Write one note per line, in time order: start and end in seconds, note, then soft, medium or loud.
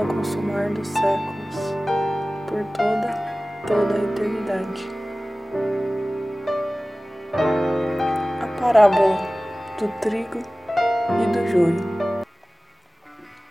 0.00 3.68 G2 soft
0.00 1.52 D3 soft
0.00 3.69 A#3 soft
0.00 0.21 D5 soft
0.04 3.71 F4 medium
0.95 1.89 A5 loud
1.54 3.69 D3 soft
1.54 3.69 G3 soft
1.54 3.70 D4 medium
1.87 3.66 A#4 medium
1.87 2.81 G5 medium
2.79 3.73 F5 medium
3.64 7.35 C2 medium
3.64 5.50 C3 medium
3.71 7.39 A#3 soft
3.71 5.51 A#4 medium
3.71 5.20 D5 medium
3.75 7.41 E4 medium
5.51 7.37 C3 soft
5.51 7.38 G3 soft
5.51 7.38 D4 medium
6.47 7.32 D5 medium
7.33 11.06 F2 medium
7.33 11.07 D#3 medium
7.33 7.38 D5 medium
7.38 11.09 C4 medium
7.38 9.20 A4 medium
7.38 8.01 D#5 loud
7.44 11.08 F4 medium
7.99 8.82 G5 medium
8.84 8.93 G5 medium
8.93 10.75 D#5 medium
8.93 10.64 A5 loud
10.68 10.77 E5 medium
10.77 12.23 A#4 medium
10.77 11.96 F5 loud
11.08 12.23 G2 medium
11.08 12.23 G3 medium
11.08 12.23 A#3 medium
11.08 12.23 F4 medium
12.00 12.23 D5 medium